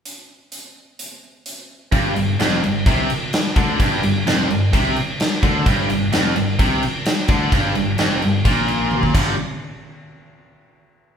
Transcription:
<<
  \new Staff \with { instrumentName = "Distorted electric guitar" } { \clef bass \time 4/4 \key c \major \tempo 4 = 129 r1 | g,8 g,8 f,8 g,8 c8 r4 d8 | g,8 g,8 f,8 g,8 c8 r4 d8 | g,8 g,8 f,8 g,8 c8 r4 d8 |
g,8 g,8 f,8 g,8 bes,4. <g, d g>8 | r1 | }
  \new Staff \with { instrumentName = "Distorted electric guitar" } { \clef bass \time 4/4 \key c \major r1 | g,8 g,8 f,8 g,8 c8 r4 d8 | g,8 g,8 f,8 g,8 c8 r4 d8 | g,8 g,8 f,8 g,8 c8 r4 d8 |
g,8 g,8 f,8 g,8 bes,4. <g, d g>8 | r1 | }
  \new Staff \with { instrumentName = "Picked electric bass" } { \clef bass \time 4/4 \key c \major r1 | g,,8 g,,8 f,,8 g,,8 c,8 r4 d,8 | g,,8 g,,8 f,,8 g,,8 c,8 r4 d,8 | g,,8 g,,8 f,,8 g,,8 c,8 r4 d,8 |
g,,8 g,,8 f,,8 g,,8 bes,,4. g,,8 | r1 | }
  \new DrumStaff \with { instrumentName = "Drums" } \drummode { \time 4/4 hh4 hh4 hh4 hh4 | <cymc bd>8 cymc8 <cymc sn>8 cymc8 <cymc bd>8 cymc8 <cymc sn>8 <cymc bd>8 | <cymc bd>8 cymc8 <cymc sn>8 cymc8 <cymc bd>8 cymc8 <cymc sn>8 <cymc bd>8 | <cymc bd>8 cymc8 <cymc sn>8 cymc8 <cymc bd>8 cymc8 <cymc sn>8 <cymc bd>8 |
<cymc bd>8 cymc8 <cymc sn>8 cymc8 <cymc bd>8 cymc8 tommh16 bd16 <cymc bd>8 | r4 r4 r4 r4 | }
>>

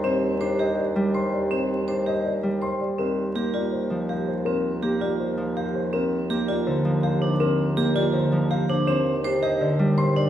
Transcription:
<<
  \new Staff \with { instrumentName = "Grand piano" } { \time 4/4 \key ees \major \tempo 4 = 163 c''8 r8 g'8 ees''8 d''8 r8 c'''8 d''8 | c''8 r8 g'8 ees''8 d''8 r8 c'''8 d''8 | bes'8 r8 g'8 d''8 c''8 r8 f''8 c''8 | bes'8 r8 g'8 d''8 c''8 r8 f''8 c''8 |
bes'8 r8 g'8 d''8 c''8 r8 f''8 c''8 | bes'8 r8 g'8 d''8 c''8 r8 f''8 c''8 | c''8 r8 g'8 ees''8 d''8 r8 c'''8 d''8 | }
  \new Staff \with { instrumentName = "Vibraphone" } { \time 4/4 \key ees \major c'8 r8 c''8 g'8 r4 c''8 r8 | c'8 r8 c''8 g'8 r4 c''8 r8 | c'8 r8 g'8 f'8 r4 g'8 r8 | c'8 r8 g'8 f'8 r4 g'8 r8 |
c'8 r8 g'8 f'8 r4 g'8 d'8 | c'8 r8 g'8 f'8 r4 g'8 d'8 | c'8 r8 c''8 g'8 r4 c''8 d'8 | }
  \new Staff \with { instrumentName = "Harp" } { \clef bass \time 4/4 \key ees \major <g d'>4 d'4. g4.~ | g4 d'4. g4.~ | g4 bes4. f4.~ | f4 bes4. f4.~ |
f4 bes4 d8 f4.~ | f4 bes4 d8 f4. | r4 d'4 d8 g4. | }
  \new Staff \with { instrumentName = "Bassoon" } { \clef bass \time 4/4 \key ees \major ees,1~ | ees,1 | ees,1~ | ees,1~ |
ees,1~ | ees,1 | ees,1 | }
>>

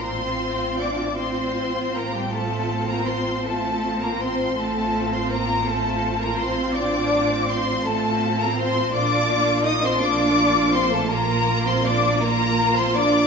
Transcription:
<<
  \new Staff \with { instrumentName = "Violin section" } { \time 12/8 \key f \mixolydian \tempo 4. = 54 c'''4 d'''8 c'''4 bes''16 g''16 a''8. bes''16 c'''8 a''8. bes''16 c'''8 | a''8. c'''16 bes''8 a''8. bes''16 c'''8 d'''4 c'''8 a''8. bes''16 c'''8 | d'''4 ees'''16 c'''16 d'''4 c'''16 a''16 bes''8. c'''16 d'''8 bes''8. c'''16 d'''8 | }
  \new Staff \with { instrumentName = "Violin section" } { \time 12/8 \key f \mixolydian c''4 d''8 c''4 bes'16 g'16 a'8. bes'16 c''8 a'8. bes'16 c''8 | a'8. c''16 bes'8 a'8. bes'16 c''8 d''4 c''8 a'8. bes'16 c''8 | d''4 ees''16 c''16 d''4 c''16 a'16 bes'8. c''16 d''8 bes'8. c''16 d''8 | }
  \new Staff \with { instrumentName = "Viola section" } { \time 12/8 \key f \mixolydian <c' f'>4. <c' f'>4. <c' f'>4. <c' f'>4. | <c' f'>4. <c' f'>2. <c' f'>4. | <bes f'>4. <bes f'>4. <bes f'>4. <bes f'>4. | }
  \new Staff \with { instrumentName = "Cello section" } { \time 12/8 \key f \mixolydian c'4 d'8 c'4 bes16 g16 a8. bes16 c'8 a8. bes16 c'8 | a8. c'16 bes8 a8. bes16 c'8 d'4 c'8 a8. bes16 c'8 | d'4 ees'16 c'16 d'4 c'16 a16 bes8. c'16 d'8 bes8. c'16 d'8 | }
  \new Staff \with { instrumentName = "Double bass section" } { \clef bass \time 12/8 \key f \mixolydian a,,1. | a,,1. | bes,,1. | }
>>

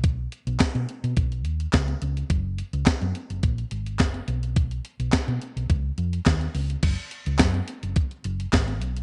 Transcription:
<<
  \new Staff \with { instrumentName = "Fingered electric bass" } { \clef bass \time 4/4 \key fis \major \tempo 4 = 106 b,,8. b,,16 r16 b,16 r16 b,16 b,,8 dis,8 cis,8 cis,8 | fis,,8. cis,16 r16 fis,16 r16 fis,,16 ais,,8 gis,,8 fis,,8 b,,8~ | b,,8. b,,16 r16 b,16 r16 b,,16 cis,8 eis,8 dis,8 cis,8 | fis,,16 r8 cis,16 fis,8 r16 fis,,16 r8 fis,,8 gis,,8 b,,8 | }
  \new DrumStaff \with { instrumentName = "Drums" } \drummode { \time 4/4 <hh bd>8 hh16 hh16 <hc hh bd sn>16 hh16 hh16 hh16 <hh bd>16 hh16 hh16 hh16 <hc hh bd sn>16 hh16 hh16 hh16 | <hh bd>8 hh16 hh16 <hc hh bd sn>16 hh16 hh16 hh16 <hh bd>16 hh16 hh16 hh16 <hc hh bd sn>16 hh16 hh16 hh16 | <hh bd>16 hh16 hh16 hh16 <hc hh bd sn>16 hh16 hh16 hh16 <hh bd>8 hh16 hh16 <hc hh bd sn>16 hh16 hho16 hh16 | <cymc hh bd>8 hh16 hh16 <hc hh bd sn>16 hh16 hh16 hh16 <hh bd>16 hh16 hh16 hh16 <hc hh bd sn>16 hh16 hh16 hh16 | }
>>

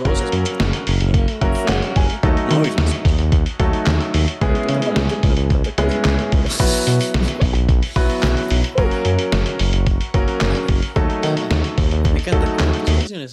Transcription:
<<
  \new Staff \with { instrumentName = "Grand piano" } { \time 4/4 \key fis \dorian \tempo 4 = 110 << { r2 r8 e''8 fis''8 gis''8 | r1 | r1 | r1 |
r1 | r1 | } \\ { <fis ais cis' fis' ais'>4. r4 <fis ais cis' fis' ais'>4 r8 | <fis a dis' fis' a'>4. r4 <fis a dis' fis' a'>4 r8 | <gis b cis' e' gis'>4. r4 <gis b cis' e' gis'>4 r8 | <fis b e' fis' b'>4. r4 <fis b e' fis' b'>4 r8 |
<fis ais cis' fis' ais'>4. r4 <fis ais cis' fis' ais'>4 r8 | <fis a dis' fis' a'>4. r4 <fis a dis' fis' a'>4 r8 | } >> }
  \new Staff \with { instrumentName = "Analog synth bass" } { \clef bass \time 4/4 \key fis \dorian fis,,16 r16 fis,16 r16 fis,,16 r16 fis,,16 fis,,16 fis,,16 r16 fis,,16 r16 fis,,16 r16 fis,,16 r16 | dis,16 r16 dis16 r16 dis,16 r16 dis,16 dis,16 dis,16 r16 dis,16 r16 dis,16 r16 dis,16 r16 | cis,16 r16 cis16 r16 cis,16 r16 cis,16 cis,16 cis,16 r16 cis,16 r16 cis,16 r16 cis,16 r16 | b,,16 r16 b,16 r16 b,,16 r16 b,,16 b,,16 b,,16 r16 b,,16 r16 b,,16 r16 b,,16 r16 |
fis,,16 r16 fis,16 r16 fis,,16 r16 fis,,16 fis,,16 fis,,16 r16 fis,,16 r16 fis,,16 r16 fis,,16 r16 | dis,16 r16 dis16 r16 dis,16 r16 dis,16 dis,16 dis,16 r16 dis,16 r16 dis,16 r16 dis,16 r16 | }
  \new DrumStaff \with { instrumentName = "Drums" } \drummode { \time 4/4 <hh bd>16 hh16 hh16 hh16 <hh sn>16 hh16 hho16 hh16 <hh bd>16 hh16 <hh bd>16 hh16 <hc hh sn>16 hh16 <hho bd>16 hh16 | <hh bd>16 hh16 hh16 hh16 <hh sn>16 hh16 <hho bd>16 hh16 <hh bd>16 hh16 <hh bd>16 hh16 <hc hh sn>16 hh16 hho16 hh16 | <hh bd>16 hh16 hh16 hh16 <hh sn>16 hh16 <hho bd>16 hh16 <hh bd>16 hh16 hh16 hh16 <hc hh sn>16 hh16 <hho bd>16 hh16 | <hh bd>16 hh16 hh16 hh16 <hh sn>16 hh16 <hho bd>16 hh16 <hh bd>16 hh16 <hh bd>16 hh16 <hc hh sn>16 hh16 hho16 hh16 |
<hh bd>16 hh16 hh16 hh16 <hh sn>16 hh16 hho16 hh16 <hh bd>16 hh16 <hh bd>16 hh16 <hc hh sn>16 hh16 <hho bd>16 hh16 | <hh bd>16 hh16 hh16 hh16 <hh sn>16 hh16 <hho bd>16 hh16 <hh bd>16 hh16 <hh bd>16 hh16 <hc hh sn>16 hh16 hho16 hh16 | }
>>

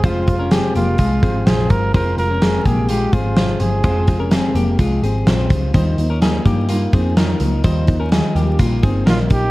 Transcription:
<<
  \new Staff \with { instrumentName = "Trumpet" } { \time 4/4 \key f \minor \tempo 4 = 126 f'4 g'8 f'4. aes'8 bes'8 | bes'8 bes'4 aes'8 g'8 f'4 aes'8~ | aes'4 r2. | r1 |
r2. f'8 g'8 | }
  \new Staff \with { instrumentName = "Clean electric guitar" } { \time 4/4 \key f \minor <f' c''>8. <des' bes'>16 <c' aes'>8 <bes g'>8 <aes f'>8 <c' aes'>8 <f' c''>4 | <f' c''>8. <des' bes'>16 <c' aes'>8 <bes g'>8 <aes f'>8 <c' aes'>8 <f' c''>4 | <f' c''>8. <des' bes'>16 <c' aes'>8 <bes g'>8 <aes f'>8 <c' aes'>8 <f' c''>4 | <ees' c''>8. <des' bes'>16 <ees' aes'>8 <bes g'>8 <bes f'>8 <c' aes'>8 <ees' bes'>4 |
<ees' c''>8. <des' bes'>16 <ees' aes'>8 <bes g'>8 <bes f'>8 <c' aes'>8 <ees' bes'>4 | }
  \new Staff \with { instrumentName = "Steel-string acoustic guitar" } { \time 4/4 \key f \minor <f, c f aes c' g'>8 <f aes c' g'>8 <f, c f aes c' g'>4 <f aes c' g'>8 <f aes c' g'>8 <f, c f aes c' g'>8 <f aes c' g'>8 | <f, c f aes c' g'>8 <f aes c' g'>8 <f, c f aes c' g'>4 <f aes c' g'>8 <f aes c' g'>8 <f, c f aes c' g'>8 <f aes c' g'>8 | <f, c f aes c' g'>8 <f aes c' g'>8 <f, c f aes c' g'>4 <f aes c' g'>8 <f aes c' g'>8 <f, c f aes c' g'>8 <f aes c' g'>8 | <ees g bes ees' f'>8 <bes ees' f'>8 <ees g bes ees' f'>4 <g bes ees' f'>8 <bes ees' f'>8 <ees g bes ees' f'>8 <bes ees' f'>8 |
<ees g bes ees' f'>8 <bes ees' f'>8 <ees g bes ees' f'>4 <g bes ees' f'>8 <bes ees' f'>8 <ees g bes ees' f'>8 <bes ees' f'>8 | }
  \new Staff \with { instrumentName = "Picked electric bass" } { \clef bass \time 4/4 \key f \minor f,,4~ f,,16 r16 f,,8 c,8 aes,,8 bes,,8 g,,8 | f,,8 f,,4 bes,,4 aes,,4 g,,8 | f,,4~ f,,16 r16 f,,8 c,8 aes,,8 bes,,8 des,8 | ees,8 ees,4 g,4 f,4 des,8 |
ees,4~ ees,16 r16 ees,8 bes,,8 g,,8 bes,,8 bes,,8 | }
  \new DrumStaff \with { instrumentName = "Drums" } \drummode { \time 4/4 <hh bd>8 <hh bd>8 <hh sn>8 hh8 <hh bd>8 <hh bd>8 <hh sn>8 <hh bd>8 | <hh bd>8 hh8 <hh sn>8 <hh bd>8 hh8 <hh bd>8 <hh sn>8 hh8 | <hh bd>8 <hh bd>8 <hh sn>8 hh8 <hh bd>8 hh8 <hh sn>8 <hh bd>8 | <hh bd>8 hh8 <hh sn>8 <hh bd>8 hh8 <hh bd>8 <hh sn>8 hh8 |
<hh bd>8 <hh bd>8 <hh sn>8 hh8 <hh bd>8 <hh bd>8 <hh sn>8 <hh bd>8 | }
>>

